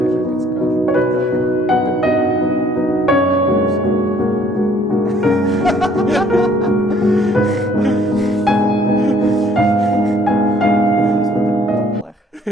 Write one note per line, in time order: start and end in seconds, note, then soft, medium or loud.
0.00 0.96 B2 soft
0.00 0.24 F#3 soft
0.00 0.25 B3 soft
0.00 0.25 D#4 soft
0.00 0.86 C#5 medium
0.24 0.56 F#3 soft
0.24 0.57 B3 soft
0.24 0.57 D#4 soft
0.60 0.92 F#3 soft
0.60 0.93 B3 soft
0.60 0.93 D#4 soft
0.88 0.96 C#5 medium
0.94 1.31 B2 soft
0.94 1.68 B4 medium
1.32 1.65 F#3 soft
1.32 1.65 B3 soft
1.32 1.65 D#4 soft
1.69 2.02 F#3 soft
1.69 2.02 B3 soft
1.69 2.03 D#4 soft
1.69 2.05 F#5 medium
2.03 2.37 F#3 soft
2.03 2.37 B3 soft
2.03 2.38 D#4 soft
2.03 3.11 D#5 medium
2.41 2.73 F#3 soft
2.41 2.73 B3 soft
2.41 2.73 D#4 soft
2.75 3.08 F#3 soft
2.75 3.08 B3 soft
2.75 3.09 D#4 soft
3.08 3.46 F#2 medium
3.08 5.24 C#5 medium
3.47 3.80 G#3 soft
3.47 3.80 A#3 soft
3.47 3.80 F#4 soft
3.83 4.16 G#3 soft
3.83 4.16 A#3 soft
3.83 4.16 F#4 soft
4.18 4.51 G#3 soft
4.18 4.51 A#3 soft
4.18 4.52 F#4 soft
4.55 4.87 G#3 soft
4.55 4.87 A#3 soft
4.55 4.87 F#4 soft
4.89 5.22 G#3 soft
4.89 5.23 A#3 soft
4.89 5.22 F#4 soft
5.23 5.60 F#2 medium
5.23 6.28 A#4 medium
5.60 5.92 G#3 soft
5.60 5.93 A#3 soft
5.60 5.93 F#4 soft
5.95 6.28 G#3 soft
5.95 6.28 A#3 soft
5.95 6.28 F#4 soft
6.30 6.64 G#3 soft
6.30 6.64 A#3 soft
6.30 6.64 F#4 soft
6.30 6.66 A#4 medium
6.67 6.99 G#3 soft
6.67 6.99 A#3 soft
6.67 6.99 F#4 soft
7.01 7.33 G#3 soft
7.01 7.33 A#3 soft
7.01 7.34 F#4 soft
7.35 7.72 G#2 medium
7.35 8.48 B4 medium
7.74 8.08 G#3 soft
7.74 8.08 B3 soft
7.74 8.08 D#4 soft
8.11 8.45 G#3 soft
8.11 8.45 B3 soft
8.11 8.45 D#4 soft
8.47 8.82 G#3 soft
8.47 8.82 B3 soft
8.47 8.82 D#4 soft
8.47 9.56 G#5 loud
8.86 9.18 G#3 soft
8.86 9.19 B3 soft
8.86 9.19 D#4 soft
9.21 9.53 G#3 soft
9.21 9.53 B3 soft
9.21 9.54 D#4 soft
9.56 9.92 G#2 medium
9.56 10.28 F5 medium
9.92 10.25 G#3 soft
9.92 10.24 B3 soft
9.92 10.24 D#4 soft
10.26 10.60 G#3 soft
10.26 10.61 B3 soft
10.26 10.61 D#4 soft
10.26 10.63 G#5 medium
10.61 10.95 G#3 soft
10.61 10.95 B3 soft
10.61 10.95 D#4 soft
10.61 11.70 F5 medium
10.97 11.31 G#3 soft
10.97 11.31 B3 soft
10.97 11.31 D#4 soft
11.34 11.67 G#3 soft
11.34 11.68 B3 soft
11.34 11.68 D#4 soft
11.68 12.01 A#2 soft
11.68 12.01 D#5 medium